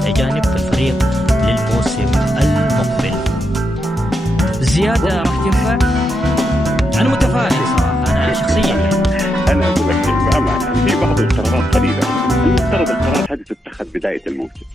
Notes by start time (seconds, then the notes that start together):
Already playing: D3 F#3 G3 A3 C4 F#4
0.01 muted clean electric guitar stroke, closed hi-hat
0.15 A3, muted clean electric guitar stroke, kick, closed hi-hat
0.29 F#3 C4 D4 A4
0.43 D2 D3 F#3 A3 C4 D4 F#4 A4, kick, closed hi-hat
0.58 muted clean electric guitar stroke, closed hi-hat
0.72 D2, muted clean electric guitar stroke, snare
0.86 D3 F#3 A3 C4 F#4, muted clean electric guitar stroke, snare, closed hi-hat
1.00 B1 F#3 C4 D4 A4, kick, closed hi-hat
1.14 F#3 C4 D4 A4, closed hi-hat
1.27 C2 E3 G3 A3 C4 E4 G4 A4, kick, closed hi-hat
1.43 closed hi-hat
1.56 G3 C4 E4 A4, closed hi-hat
1.70 C2 G3 C4 E4 A4, snare, closed hi-hat
1.85 B3, muted clean electric guitar stroke, snare
1.99 C2, muted clean electric guitar stroke
2.12 C3 E3 G3 A3 C4 D4 E4 A4, kick, closed hi-hat
2.27 muted clean electric guitar stroke, closed hi-hat
2.41 G2, muted clean electric guitar stroke, kick, closed hi-hat
2.55 G3 C4 E4 A4, closed hi-hat
2.69 B2 E3 G3 A3 C4 E4 F#4 A4, closed hi-hat
2.83 muted clean electric guitar stroke, closed hi-hat
2.98 C3, muted clean electric guitar stroke, snare
3.11 E3 G3 A3 C4 E4 G4 A4, closed hi-hat
3.26 A1 E3 G3 A3 C4 E4 G4 A4, kick, closed hi-hat
3.40 G1, muted clean electric guitar stroke, closed hi-hat
3.54 A1 G3 C4 E4 A4, closed hi-hat
3.77 D#3
3.82 E3 G3 C4 E4 A4, closed hi-hat
3.96 A1 G3 C4 E4 A4, closed hi-hat
4.11 muted clean electric guitar stroke, snare
4.25 A1, muted clean electric guitar stroke, closed hi-hat
4.38 A2 E3 F#3 G3 A3 C4 E4 A4, kick, closed hi-hat
4.53 muted clean electric guitar stroke, closed hi-hat
4.67 D2 D3 E3 G3 A3 C4 E4, muted clean electric guitar stroke, kick, closed hi-hat
4.81 G3 C4 E4 A4, closed hi-hat
4.95 D2 D3 G3 A3 C4 E4 G4 A4, kick, closed hi-hat
5.10 muted clean electric guitar stroke, closed hi-hat
5.24 C2 C4, muted clean electric guitar stroke, snare
5.38 D3 G3 A3 C4 E4 G4 A4
5.52 C2 G3 B3 C4 E4 A4, kick, open hi-hat
5.66 muted clean electric guitar stroke, closed hi-hat
5.80 D2 D3 F#3 B3 C4 E4 B4, kick, crash
5.95 F#3 E4 A4
6.08 F#3 A3 C4 E4 B4, closed hi-hat
6.22 D2 D3 F#3 B3 C4 E4 B4, snare
6.36 muted clean electric guitar stroke, snare, closed hi-hat
6.50 D2, muted clean electric guitar stroke
6.65 D3 F#3 B3 C4 E4 F#4 B4, closed hi-hat
6.79 F#3, muted clean electric guitar stroke, kick
6.93 A2 F#3 E4 A4, muted clean electric guitar stroke, closed hi-hat
7.07 F#3 C4 E4 B4
7.21 C3 F#3 C4 E4 B4, kick, closed hi-hat
7.36 F#3 E4 A4, muted clean electric guitar stroke
7.50 D3 F#3 C4 E4 A4, muted clean electric guitar stroke, snare, closed hi-hat
7.64 D3 F#3 B3 C4 E4 B4, snare
7.77 E2 E3 G3 B3 D4 F#4 B4, kick, closed hi-hat
7.92 D2, muted clean electric guitar stroke
8.06 E2 G3 A3 D4 F#4 B4, closed hi-hat
8.21 D3 B3 G4
8.34 G3 D4 F#4 B4, closed hi-hat
8.48 E2 E3 G3 B3 D4 F#4 B4, snare
8.63 G3, snare, closed hi-hat
8.77 E2, muted clean electric guitar stroke
8.90 E3 F#3 G3 B3 D4 F#4 B4, closed hi-hat
9.05 muted clean electric guitar stroke, kick, snare
9.19 F#3 A3 F#4 A4, muted clean electric guitar stroke, closed hi-hat
9.33 G3 D4 F#4 B4
9.47 E2 G3 D4 F#4 B4, kick, closed hi-hat
9.61 A3 F#4 A4, muted clean electric guitar stroke
9.75 E2 D4, muted clean electric guitar stroke, snare, closed hi-hat
9.89 D3 E3 G3 B3 D4 F#4 G4 B4, snare
10.03 G1 G3 C4 D4 F#4 B4, closed hi-hat
10.17 muted clean electric guitar stroke
10.31 A1 D3 A3 B3 C4 D4 G4 B4, kick, closed hi-hat
10.46 E3 D4 A4
10.59 B3 C4 D4 G4 B4, closed hi-hat
10.73 A1 D3 G3 A3 B3 C4 D4 E4 G4 B4, snare
10.88 D4, muted clean electric guitar stroke, snare, closed hi-hat
11.02 A1, muted clean electric guitar stroke
11.16 A2 D3 A3 B3 C4 D4 G4 B4, closed hi-hat
11.30 muted clean electric guitar stroke, kick, snare
11.44 E2 E3 D4 A4, muted clean electric guitar stroke, closed hi-hat
11.58 G3 C4 D4 E4 G4 B4
11.72 G2 B3 C4 D4 G4 B4, kick, closed hi-hat
11.86 E3 D4 A4, muted clean electric guitar stroke
12.00 A2 E3 C4 D4 A4, muted clean electric guitar stroke, snare, closed hi-hat
12.14 D3 A3 B3 C4 D4 G4 B4, snare
12.29 B1 B3 C4 D4 G4 B4, closed hi-hat
12.43 F#1, muted clean electric guitar stroke
12.56 E1 E3 G3 A3 B3 D4 F#4 B4, kick, closed hi-hat
12.72 D3 B3 G4
12.85 G3 A3 D4 F#4 B4, closed hi-hat
12.99 E1 E3 F#3 G3 B3 D4 F#4 G4 A4 B4, snare
13.14 G3, muted clean electric guitar stroke, snare, closed hi-hat